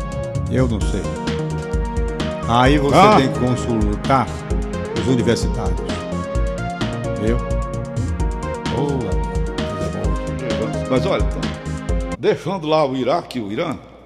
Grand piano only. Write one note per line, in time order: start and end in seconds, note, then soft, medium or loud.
0.81 1.23 A#3 medium
0.81 1.23 D#4 medium
0.81 1.23 F#4 medium
0.81 1.23 A#4 loud
1.50 1.85 A#3 medium
1.50 1.85 D#4 medium
1.50 1.85 F#4 medium
1.50 1.85 A#4 medium
2.08 2.43 A#3 medium
2.08 2.43 D#4 medium
2.08 2.43 F#4 medium
2.08 2.43 A#4 medium
2.66 2.94 G#3 medium
2.66 2.94 C4 medium
2.66 2.94 D#4 medium
2.66 2.94 G#4 medium
3.12 3.26 G#3 medium
3.12 3.26 C4 medium
3.12 3.26 D#4 medium
3.12 3.26 G#4 medium
3.35 3.91 G#3 medium
3.35 3.91 C4 medium
3.35 3.91 D#4 medium
3.35 3.91 G#4 medium
4.50 4.92 G#3 medium
4.50 4.92 C4 medium
4.50 4.92 F4 medium
4.50 4.92 G#4 loud
5.20 5.55 G#3 medium
5.20 5.55 C4 medium
5.20 5.55 F4 medium
5.20 5.55 G#4 medium
5.77 6.12 G#3 medium
5.77 6.12 C4 medium
5.77 6.12 F4 medium
5.77 6.12 G#4 medium
6.35 6.63 A#3 medium
6.35 6.63 C#4 medium
6.35 6.63 F4 medium
6.35 6.63 A#4 medium
6.81 6.95 A#3 medium
6.81 6.95 C#4 medium
6.81 6.95 F4 medium
6.81 6.95 A#4 medium
7.04 7.60 A#3 medium
7.04 7.60 C#4 medium
7.04 7.60 F4 medium
7.04 7.60 A#4 medium
8.20 8.62 A#3 medium
8.20 8.62 D#4 medium
8.20 8.62 F#4 medium
8.20 8.62 A#4 loud
8.89 9.24 A#3 medium
8.89 9.24 D#4 medium
8.89 9.24 F#4 medium
8.89 9.24 A#4 medium
9.47 9.82 A#3 medium
9.47 9.82 D#4 medium
9.47 9.82 F#4 medium
9.47 9.82 A#4 medium
10.04 10.32 C4 medium
10.04 10.32 D#4 medium
10.04 10.32 G#4 medium
10.04 10.32 C5 medium
10.50 10.64 C4 medium
10.50 10.64 D#4 medium
10.50 10.64 G#4 medium
10.50 10.64 C5 medium
10.73 11.29 C4 medium
10.73 11.29 D#4 medium
10.73 11.29 G#4 medium
10.73 11.29 C5 medium
11.89 12.16 C4 medium
11.89 12.16 F4 medium
11.89 12.16 G#4 medium
11.89 12.16 C5 loud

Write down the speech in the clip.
eu não sei. Aí você Ah. tem que consultar os universitários. Viu? Oh, coisa boa. Mas olha, então, deixando lá o Iraque e o Irã,